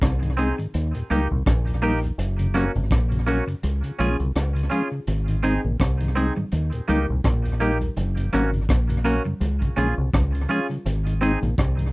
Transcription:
0.02 C2, kick, cross-stick, closed hi-hat
0.22 G#2 D#3 D#4 G#4, closed hi-hat
0.37 G#3 C4 D#4 G#4, closed hi-hat
0.58 G#2 D#3, muted clean electric guitar stroke, closed hi-hat
0.74 D#2, closed hi-hat
0.95 D#2 A#2 G4 A#4, closed hi-hat
1.10 C#2 G3 A#3 D#4 G4 A#4, closed hi-hat
1.31 C2 D#2 A#2
1.46 A#1, kick, cross-stick, closed hi-hat
1.67 D#2 A#2, closed hi-hat
1.82 G3 A#3 D#4 G4 A#4, open hi-hat
2.03 D#2 A#2, closed hi-hat
2.18 F#1, closed hi-hat
2.39 F#2 C#3, closed hi-hat
2.54 F#3 A#3 C#4 F#4 A#4, cross-stick, closed hi-hat
2.75 G#1 F#2 C#3, closed hi-hat
2.91 A#1, kick, cross-stick, closed hi-hat
3.11 F#2 C#3 F#4 A#4, closed hi-hat
3.27 F#3 A#3 C#4 F#4 A#4, closed hi-hat
3.47 F#2 C#3, muted clean electric guitar stroke, closed hi-hat
3.63 C#2, closed hi-hat
3.83 C#3 F4 G#4, closed hi-hat
3.98 A#1 F3 G#3 C#4 F4 G#4, closed hi-hat
4.19 C2 C#3, closed hi-hat
4.35 C#2, cross-stick, closed hi-hat
4.55 C#3, closed hi-hat
4.70 F3 G#3 C#4 F4 G#4, closed hi-hat
4.92 C#3 F4 G#4
5.07 G#1, closed hi-hat, low conga
5.28 G#2 D#3, closed hi-hat
5.43 G#3 C4 D#4 G#4, closed hi-hat
5.64 A#1 G#2 D#3
5.80 C2, kick, cross-stick, closed hi-hat
6.01 G#2 D#3 D#4 G#4, closed hi-hat
6.15 G#3 C4 D#4 G#4, closed hi-hat, high conga
6.36 G#2 D#3, muted clean electric guitar stroke, high conga
6.52 D#2, closed hi-hat, low conga
6.72 D#2 A#2 G4 A#4, closed hi-hat
6.88 C#2 G3 A#3 D#4 G4 A#4, closed hi-hat, low conga
7.09 C2 D#2 A#2
7.24 A#1, kick, cross-stick, closed hi-hat, high conga
7.45 D#2 A#2, closed hi-hat
7.60 G3 A#3 D#4 G4 A#4, closed hi-hat
7.80 D#2 A#2, closed hi-hat, high conga
7.96 F#1, closed hi-hat, low conga
8.17 F#2 C#3, closed hi-hat
8.32 G#1 F#3 A#3 C#4 F#4 A#4, cross-stick, closed hi-hat
8.53 F#2 C#3, closed hi-hat
8.69 A#1, kick, cross-stick, closed hi-hat
8.89 F#2 C#3 F#4 A#4, closed hi-hat
9.04 F#3 A#3 C#4 F#4 A#4, closed hi-hat
9.25 F#2 C#3, high conga
9.41 C#2, closed hi-hat, low conga
9.61 C#3 F4 G#4, kick, closed hi-hat
9.77 A#1 F3 G#3 C#4 F4 G#4, closed hi-hat, low conga
9.97 C2 C#3
10.14 C#2, kick, cross-stick, closed hi-hat, high conga
10.34 C#3, closed hi-hat
10.49 F3 G#3 C#4 F4 G#4, closed hi-hat
10.69 C#3 F4 G#4, closed hi-hat, high conga
10.86 G#1, closed hi-hat, low conga
11.06 G#2 D#3, closed hi-hat
11.21 G#3 C4 D#4 G#4, closed hi-hat
11.41 A#1 G#2 D#3, closed hi-hat
11.58 C2, kick, cross-stick, closed hi-hat
11.77 G#2 D#3 D#4 G#4, closed hi-hat

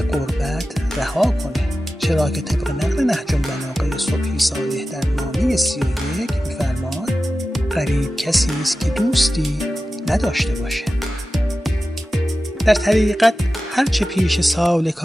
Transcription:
Already playing: D2 A#3 D4 G4
0.13 cross-stick, shaker
0.28 G1 A#3 D4 G4 A#4, kick, shaker
0.45 shaker
0.61 closed hi-hat, shaker
0.76 G1 A#3 D4 G4, kick, shaker
0.92 cross-stick, clap, shaker
1.08 shaker
1.23 A1 A#3 D4 G4 D5, kick, closed hi-hat, shaker
1.40 shaker
1.55 D#2 G3 D#4 F4, kick, shaker
1.71 shaker
1.87 closed hi-hat, shaker
2.02 D#2 G3 D#4 F4 A#4, shaker
2.19 shaker
2.35 shaker
2.50 C2 G3 D#4 F4, kick, closed hi-hat, shaker
2.66 cross-stick, shaker
2.81 G3 D#4 F4 G4, kick, shaker
2.97 shaker
3.13 closed hi-hat, shaker
3.29 G3 D#4 F4, kick, shaker
3.45 cross-stick, clap, shaker
3.61 shaker
3.76 A#1 G3 D#4 F4 A#4, kick, closed hi-hat, shaker
3.92 cross-stick, shaker
4.07 D2 A3 D4 G4, shaker
4.23 shaker
4.39 closed hi-hat, shaker
4.55 A3 D4 G4, shaker
4.71 shaker
4.87 shaker
5.02 A1 A3 D4 G4 A4, kick, closed hi-hat, shaker
5.18 cross-stick, shaker
5.34 D2 A3 D4 G4 C5, kick, shaker
5.50 shaker
5.66 closed hi-hat, shaker
5.81 D2 A3 D4 G4, kick, cross-stick, shaker
5.97 cross-stick, clap, shaker
6.14 shaker
6.29 D#2 A3 D4 G4 D5, kick, cross-stick, closed hi-hat, shaker
6.45 shaker
6.61 F2 A3 C4 F4, kick, shaker
6.76 shaker
6.92 closed hi-hat, shaker
7.08 F2 A3 C4 F4 C5, shaker
7.24 shaker
7.40 shaker
7.55 D2 A3 C4 F4 G4, kick, closed hi-hat, shaker
7.71 cross-stick, shaker
7.86 A3 C4 F4 A4, kick, shaker
8.03 shaker
8.18 closed hi-hat, shaker
8.34 A3 C4 F4, kick, shaker
8.50 cross-stick, clap, shaker
8.66 shaker
8.81 C2 A3 C4 F4 C5, kick, closed hi-hat, shaker
8.97 cross-stick, shaker
9.13 G1 A#3 D4 G4, shaker
9.29 shaker
9.45 closed hi-hat, shaker
9.60 A#3 D4 G4 D5, shaker
9.76 shaker
9.92 shaker
10.08 D2 A#3 D4 G4 A4, kick, closed hi-hat, shaker
10.24 cross-stick, shaker
10.39 G1 A#3 D4 G4 A#4, kick, shaker
10.55 shaker
10.71 closed hi-hat, shaker
10.87 G1 A#3 D4 G4, kick, shaker
11.03 cross-stick, clap, shaker
11.19 shaker
11.34 A1 A#3 D4 G4 D5, kick, closed hi-hat, shaker
11.50 shaker
11.66 D#2 D#4 F4 G4, kick, shaker
11.81 shaker
11.98 closed hi-hat, shaker
12.13 D#2 D#4 F4 G4 A#4, shaker
12.29 shaker
12.45 shaker
12.60 C2 D#4 F4 G4, kick, closed hi-hat, shaker
12.76 cross-stick, shaker
12.92 D#4 F4 G4, kick, shaker
13.08 shaker
13.24 closed hi-hat, shaker
13.39 D#4 F4 G4, kick, shaker
13.55 cross-stick, clap, shaker
13.71 shaker
13.86 A#1 D#4 F4 G4 A#4, kick, closed hi-hat, shaker
14.02 cross-stick, shaker
14.18 D2 D4 G4 A4, shaker
14.34 shaker
14.50 closed hi-hat, shaker

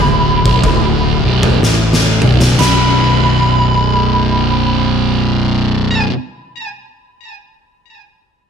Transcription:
Already playing: D1 D2 B5
0.45 B0 B1, kick
0.63 D1 D2, kick, floor tom
1.24 B0 B1
1.43 floor tom, mid tom
1.61 A1 A2, snare
1.93 snare
2.22 B0 B1, mid tom
2.42 snare
2.58 B0 B1 F#2 B5, snare, china
2.62 B2

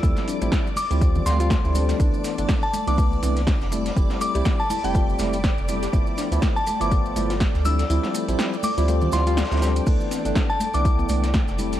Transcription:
Already playing: A4 D5 D6
0.03 D2 F3 G3 A3 C4 E4, kick, closed hi-hat, maracas
0.17 snare, maracas
0.26 D4 C6, closed hi-hat, open hi-hat, maracas
0.41 A1 F3 G3 A3 C4 E4, closed hi-hat, maracas
0.52 E4, kick, snare, closed hi-hat, maracas
0.67 maracas
0.76 D6, open hi-hat, muted conga, high conga, maracas
0.90 D2 F3 G3 C4 E4, closed hi-hat, maracas
1.01 F3 G3, kick, closed hi-hat, maracas
1.15 low conga, maracas
1.26 D2 F3 G3 A3 C4 F4 C6, snare, closed hi-hat, open hi-hat, high conga, maracas
1.40 F3 G3 C4 F4, closed hi-hat, maracas
1.50 A3, kick, snare, closed hi-hat, maracas
1.64 D2 F3 G3 C4 E4, maracas
1.75 F3 G3 C4 D4, closed hi-hat, open hi-hat, muted conga, maracas
1.89 A3, snare, closed hi-hat, maracas
1.99 C2 E3 A3 B3 D4, kick, closed hi-hat, maracas
2.14 D5, maracas
2.24 A3, snare, closed hi-hat, open hi-hat, maracas
2.38 G1 E3 A3 B3 D4, closed hi-hat, maracas
2.49 kick, snare, closed hi-hat, maracas
2.62 A5, maracas
2.68 G5
2.73 A3, closed hi-hat, open hi-hat, muted conga, high conga, maracas
2.78 B5
2.87 C2 E3 A3 B3 D4 E4 D6, closed hi-hat, maracas
2.98 E3 A3 B3 E4, kick, closed hi-hat, maracas
3.13 maracas
3.22 C2 E3 A3 B3 C4 D4, closed hi-hat, open hi-hat, high conga, maracas
3.36 snare, closed hi-hat, maracas
3.47 D4, kick, snare, closed hi-hat, maracas
3.61 F1, snare, maracas
3.72 G3 A3 C4 E4, closed hi-hat, open hi-hat, muted conga, maracas
3.86 snare, closed hi-hat, maracas
3.96 F1 G3 A3 C4 E4, kick, closed hi-hat, maracas
4.10 snare, maracas
4.21 A3 D6, closed hi-hat, open hi-hat, maracas
4.35 C2 G3 A3 C4 E4 G4, closed hi-hat, maracas
4.45 A3, kick, snare, closed hi-hat, maracas
4.60 A5, maracas
4.70 E4 A5, open hi-hat, muted conga, high conga, maracas
4.84 F1 G3 A3 C4 E4 G5, closed hi-hat, maracas
4.94 G3 A3 C4 F4, kick, closed hi-hat, maracas
5.10 maracas
5.19 F1 G3 A3 C4 E4, snare, closed hi-hat, open hi-hat, high conga, maracas
5.33 closed hi-hat, maracas
5.44 kick, snare, closed hi-hat, maracas
5.58 F1, maracas
5.68 G3 A3 C4 E4, closed hi-hat, open hi-hat, muted conga, maracas
5.83 G4, snare, closed hi-hat, maracas
5.93 G1 F3 A3 B3 E4, kick, closed hi-hat, maracas
6.07 maracas
6.18 D4, snare, closed hi-hat, open hi-hat, maracas
6.31 D2 F3 A3 B3 E4, closed hi-hat, maracas
6.42 E4, kick, snare, closed hi-hat, maracas
6.56 A5, maracas
6.67 A3, closed hi-hat, open hi-hat, muted conga, high conga, maracas
6.80 G1 F3 A3 B3 E4 D6, closed hi-hat, maracas
6.91 kick, closed hi-hat, maracas
7.05 maracas
7.16 G1 F3 A3 B3 E4, closed hi-hat, open hi-hat, high conga, maracas
7.30 F4, snare, closed hi-hat, maracas
7.40 A3, kick, snare, closed hi-hat, maracas
7.55 D2, snare, maracas
7.65 F3 G3 C4 D4 E4 E6, closed hi-hat, open hi-hat, muted conga, maracas
7.79 snare, closed hi-hat, maracas
7.89 D2 F3 G3 C4 E4, closed hi-hat, maracas
8.03 snare, maracas
8.14 A3, closed hi-hat, open hi-hat, maracas
8.28 A1 F3 G3 C4 E4, closed hi-hat, maracas
8.39 snare, closed hi-hat, maracas
8.53 maracas
8.63 A3 D6, open hi-hat, muted conga, high conga, maracas
8.77 D2 F3 G3 C4 E4 F4, closed hi-hat, maracas
8.88 F3 G3 A3 C4 F4, closed hi-hat, maracas
9.01 low conga, maracas
9.12 D2 F3 G3 C4 E4 F4 C6, snare, closed hi-hat, open hi-hat, high conga, maracas
9.26 F3 G3 C4 F4, closed hi-hat, maracas
9.37 F4, snare, closed hi-hat, maracas
9.44 snare, closed hi-hat
9.51 D2 F3 G3 C4 E4, snare, closed hi-hat, maracas
9.56 snare, closed hi-hat
9.62 F3 G3 C4 D4, snare, closed hi-hat, open hi-hat, muted conga, maracas
9.76 closed hi-hat, maracas
9.86 C2 E3 A3 B3 D4 D5 D6, kick, closed hi-hat, crash, maracas
10.01 maracas
10.11 C4, snare, closed hi-hat, open hi-hat, maracas
10.25 G1 E3 A3 B3 D4, closed hi-hat, maracas
10.35 D4, kick, snare, closed hi-hat, maracas
10.50 A5, maracas
10.55 B5
10.60 A3, closed hi-hat, open hi-hat, muted conga, high conga, maracas
10.74 C2 E3 A3 B3 D4 D6, closed hi-hat, maracas
10.85 E3 A3 E4, kick, closed hi-hat, maracas
10.99 B3, maracas
11.09 C2 E3 A3 B3 D4, closed hi-hat, open hi-hat, high conga, maracas
11.24 E4, snare, closed hi-hat, maracas
11.34 A3, kick, snare, closed hi-hat, maracas
11.48 F1, snare, maracas
11.58 G3 A3 C4 E4, closed hi-hat, open hi-hat, muted conga, maracas
11.73 snare, closed hi-hat, maracas

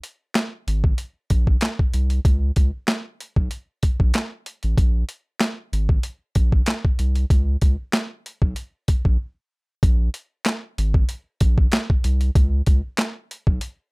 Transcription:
0.04 closed hi-hat
0.35 snare, clap, closed hi-hat
0.67 G#1, closed hi-hat
0.84 kick
0.98 closed hi-hat
1.30 A#1, kick, closed hi-hat
1.47 kick
1.61 snare, clap, closed hi-hat
1.79 kick
1.94 C2, closed hi-hat
2.10 closed hi-hat
2.25 C#2, kick, closed hi-hat
2.56 C#2, kick, closed hi-hat
2.88 snare, clap, closed hi-hat
3.20 closed hi-hat
3.36 B1, kick
3.51 closed hi-hat
3.83 kick, closed hi-hat
4.00 A#1, kick
4.14 snare, clap, closed hi-hat
4.46 closed hi-hat
4.63 A1, closed hi-hat
4.78 A#1, kick, closed hi-hat
5.09 closed hi-hat
5.40 snare, clap, closed hi-hat
5.73 G#1, closed hi-hat
5.89 kick
6.03 closed hi-hat
6.35 A#1, kick, closed hi-hat
6.52 kick
6.66 snare, clap, closed hi-hat
6.85 kick
6.99 C2, closed hi-hat
7.15 closed hi-hat
7.30 C#2, kick, closed hi-hat
7.62 C#2, kick, closed hi-hat
7.93 snare, clap, closed hi-hat
8.26 closed hi-hat
8.42 B1, kick
8.56 closed hi-hat
8.88 kick, closed hi-hat
9.05 A#1, kick
9.83 A#1, kick, closed hi-hat
10.14 closed hi-hat
10.46 snare, clap, closed hi-hat
10.78 G#1, closed hi-hat
10.94 kick
11.09 closed hi-hat
11.41 A#1, kick, closed hi-hat
11.58 kick
11.72 snare, clap, closed hi-hat
11.90 kick
12.04 C2, closed hi-hat
12.21 closed hi-hat
12.35 C#2, kick, closed hi-hat
12.66 C#2, kick, closed hi-hat
12.98 snare, clap, closed hi-hat
13.31 closed hi-hat
13.47 B1, kick
13.61 closed hi-hat

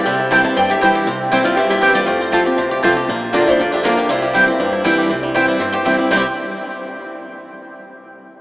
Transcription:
Already playing: E4 G4
0.06 C2 C3 G3 G4 E5
0.19 E4
0.30 E3 G3 C4 E4 C5 G5 A5
0.44 E4 C5 A5
0.56 G2 G3 C5 G5
0.70 G4 E5
0.81 E3 G3 C4 E4 C5 G5
0.95 G4
1.06 C2 C3 C4
1.31 E3 G3 C4 E4 C5 G5
1.44 G3 C4 E4 F4 D5
1.56 G2 C4 G4 E5
1.69 E4 G4 E5
1.81 E3 G3 C4 E4 G4 C5 G5
1.94 G3 F4 D5
2.06 F2 A3 F4 C5
2.21 C4
2.32 F3 A3 C4 F4 C5 A5
2.45 C4 F4 G4
2.58 D2 C3 C4
2.71 G4
2.82 C2 F3 A3 C4 F4 C5 A5
2.96 C4 F4 G4
3.08 A#1 A#2 A#3
3.33 D3 A#3 D4 F4 A#4 D5 A#5
3.46 D4 E4 F4 C5
3.58 F2 A#3 F4 D5
3.72 D4 G4 E5
3.83 D3 A#3 D4 F4 A#4 D5 F5 A#5
3.97 G4
4.09 C2 C3 G3 E4 C5
4.22 G4
4.34 E3 G3 C4 E4 C5 G5
4.47 C4 E4
4.59 G1 G2 G3
4.73 E4
4.84 E3 G3 C4 E4 C5 G5
4.98 G4
5.10 C2 C3 E3
5.23 G3
5.34 E3 G3 C4 E4 C5 G5
5.48 G3
5.60 G2 C4 E5
5.73 G4 C5
5.85 E3 G3 C4 E4 C5 G5
5.98 G3 C4 E4
6.10 C2 C3 E3 G3 C4 E4 C5 G5
6.15 E4 G4

